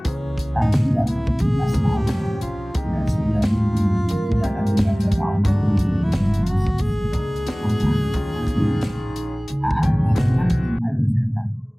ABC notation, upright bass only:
X:1
M:4/4
L:1/8
Q:"Swing 16ths" 1/4=89
K:Ab
V:1 name="Upright bass" clef=bass
D,,2 C,,2 B,,, D,, E,, _C,, | C,,2 E,,2 F,, G,, E,,2 | =D,,2 ^F,,,2 A,,, ^C,, =E,, D,, | E,,2 B,,,2 D,, C,, A,,, C,, |]